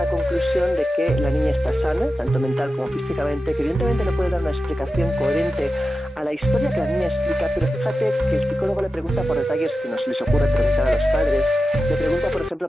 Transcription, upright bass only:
0, 0, Header, 1, 2, 480
1, 0, Start_track
1, 0, Tempo, 592300
1, 874, Time_signature, 9, 3, 24, 8
1, 10120, End_track
2, 0, Start_track
2, 0, Title_t, "Upright bass"
2, 0, Program_c, 0, 32
2, 0, Note_on_c, 0, 36, 78
2, 600, Note_off_c, 0, 36, 0
2, 874, Note_on_c, 0, 36, 91
2, 1804, Note_off_c, 0, 36, 0
2, 1837, Note_on_c, 0, 48, 85
2, 2286, Note_off_c, 0, 48, 0
2, 2323, Note_on_c, 0, 36, 77
2, 3010, Note_off_c, 0, 36, 0
2, 3045, Note_on_c, 0, 36, 85
2, 3972, Note_off_c, 0, 36, 0
2, 4003, Note_on_c, 0, 36, 88
2, 4931, Note_off_c, 0, 36, 0
2, 5204, Note_on_c, 0, 36, 89
2, 6131, Note_off_c, 0, 36, 0
2, 6164, Note_on_c, 0, 48, 87
2, 6611, Note_off_c, 0, 48, 0
2, 6645, Note_on_c, 0, 36, 75
2, 7330, Note_off_c, 0, 36, 0
2, 7363, Note_on_c, 0, 31, 87
2, 7582, Note_off_c, 0, 31, 0
2, 8325, Note_on_c, 0, 31, 91
2, 9244, Note_off_c, 0, 31, 0
2, 9513, Note_on_c, 0, 29, 92
2, 10120, Note_off_c, 0, 29, 0
2, 10120, End_track
0, 0, End_of_file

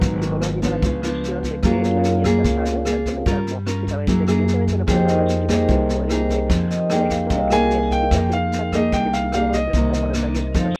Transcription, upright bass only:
0, 0, Header, 1, 2, 480
1, 0, Start_track
1, 0, Key_signature, -4, "minor"
1, 0, Tempo, 404858
1, 31, Time_signature, 4, 2, 24, 8
1, 12756, End_track
2, 0, Start_track
2, 0, Title_t, "Upright bass"
2, 0, Program_c, 0, 32
2, 20, Note_on_c, 0, 32, 95
2, 937, Note_off_c, 0, 32, 0
2, 979, Note_on_c, 0, 37, 94
2, 1897, Note_off_c, 0, 37, 0
2, 1936, Note_on_c, 0, 42, 94
2, 2855, Note_off_c, 0, 42, 0
2, 2901, Note_on_c, 0, 37, 85
2, 3817, Note_off_c, 0, 37, 0
2, 3863, Note_on_c, 0, 43, 90
2, 4778, Note_off_c, 0, 43, 0
2, 4826, Note_on_c, 0, 42, 93
2, 5740, Note_off_c, 0, 42, 0
2, 5784, Note_on_c, 0, 41, 98
2, 6699, Note_off_c, 0, 41, 0
2, 6740, Note_on_c, 0, 36, 96
2, 7657, Note_off_c, 0, 36, 0
2, 7704, Note_on_c, 0, 41, 93
2, 8619, Note_off_c, 0, 41, 0
2, 8655, Note_on_c, 0, 36, 100
2, 9575, Note_off_c, 0, 36, 0
2, 9618, Note_on_c, 0, 41, 85
2, 10537, Note_off_c, 0, 41, 0
2, 10579, Note_on_c, 0, 36, 89
2, 11498, Note_off_c, 0, 36, 0
2, 11537, Note_on_c, 0, 36, 85
2, 12458, Note_off_c, 0, 36, 0
2, 12503, Note_on_c, 0, 41, 94
2, 12756, Note_off_c, 0, 41, 0
2, 12756, End_track
0, 0, End_of_file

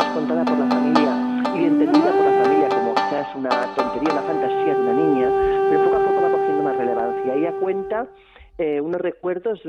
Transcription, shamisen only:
0, 0, Header, 1, 2, 480
1, 0, Start_track
1, 0, Time_signature, 4, 2, 24, 8
1, 0, Tempo, 966184
1, 960, Tempo, 1036269
1, 1440, Tempo, 1098901
1, 1920, Tempo, 1134216
1, 4281, End_track
2, 0, Start_track
2, 0, Title_t, "Shamisen"
2, 0, Program_c, 0, 106
2, 0, Note_on_c, 0, 55, 84
2, 4, Note_on_c, 0, 62, 91
2, 185, Note_off_c, 0, 55, 0
2, 188, Note_off_c, 0, 62, 0
2, 233, Note_on_c, 0, 55, 60
2, 235, Note_on_c, 0, 62, 62
2, 327, Note_off_c, 0, 55, 0
2, 328, Note_off_c, 0, 62, 0
2, 351, Note_on_c, 0, 55, 64
2, 356, Note_on_c, 0, 62, 73
2, 446, Note_off_c, 0, 55, 0
2, 448, Note_off_c, 0, 62, 0
2, 474, Note_on_c, 0, 55, 82
2, 478, Note_on_c, 0, 62, 99
2, 665, Note_off_c, 0, 55, 0
2, 667, Note_off_c, 0, 62, 0
2, 719, Note_on_c, 0, 55, 58
2, 722, Note_on_c, 0, 62, 68
2, 913, Note_off_c, 0, 55, 0
2, 915, Note_off_c, 0, 62, 0
2, 963, Note_on_c, 0, 55, 77
2, 967, Note_on_c, 0, 62, 86
2, 1150, Note_off_c, 0, 55, 0
2, 1152, Note_off_c, 0, 62, 0
2, 1197, Note_on_c, 0, 55, 62
2, 1201, Note_on_c, 0, 62, 67
2, 1293, Note_off_c, 0, 55, 0
2, 1295, Note_off_c, 0, 62, 0
2, 1318, Note_on_c, 0, 55, 64
2, 1323, Note_on_c, 0, 62, 62
2, 1415, Note_off_c, 0, 55, 0
2, 1418, Note_off_c, 0, 62, 0
2, 1438, Note_on_c, 0, 55, 80
2, 1442, Note_on_c, 0, 62, 85
2, 1627, Note_off_c, 0, 55, 0
2, 1629, Note_off_c, 0, 62, 0
2, 1676, Note_on_c, 0, 55, 72
2, 1680, Note_on_c, 0, 62, 84
2, 1772, Note_off_c, 0, 55, 0
2, 1774, Note_off_c, 0, 62, 0
2, 1797, Note_on_c, 0, 55, 70
2, 1801, Note_on_c, 0, 62, 79
2, 1895, Note_off_c, 0, 55, 0
2, 1897, Note_off_c, 0, 62, 0
2, 1915, Note_on_c, 0, 55, 66
2, 1934, Note_on_c, 0, 62, 78
2, 3538, Note_off_c, 0, 55, 0
2, 3557, Note_off_c, 0, 62, 0
2, 4281, End_track
0, 0, End_of_file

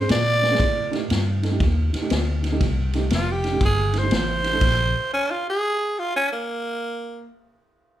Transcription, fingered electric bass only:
0, 0, Header, 1, 3, 480
1, 0, Start_track
1, 0, Tempo, 503356
1, 568, Time_signature, 4, 2, 24, 8
1, 7629, End_track
2, 0, Start_track
2, 0, Title_t, "Fingered electric bass"
2, 0, Program_c, 0, 33
2, 94, Note_on_c, 0, 46, 80
2, 557, Note_off_c, 0, 46, 0
2, 569, Note_on_c, 0, 45, 89
2, 1034, Note_off_c, 0, 45, 0
2, 1058, Note_on_c, 0, 43, 94
2, 1519, Note_off_c, 0, 43, 0
2, 1530, Note_on_c, 0, 39, 84
2, 1821, Note_off_c, 0, 39, 0
2, 2013, Note_on_c, 0, 38, 89
2, 2476, Note_off_c, 0, 38, 0
2, 2486, Note_on_c, 0, 36, 90
2, 2952, Note_off_c, 0, 36, 0
2, 2964, Note_on_c, 0, 29, 84
2, 3431, Note_off_c, 0, 29, 0
2, 3442, Note_on_c, 0, 31, 87
2, 3910, Note_off_c, 0, 31, 0
2, 3917, Note_on_c, 0, 33, 80
2, 4387, Note_off_c, 0, 33, 0
2, 4402, Note_on_c, 0, 34, 84
2, 4696, Note_off_c, 0, 34, 0
2, 7629, End_track
3, 0, Start_track
3, 0, Title_t, "Muted fingered electric bass strokes"
3, 1851, Note_on_c, 9, 29, 33
3, 1946, Note_off_c, 9, 29, 0
3, 7629, End_track
0, 0, End_of_file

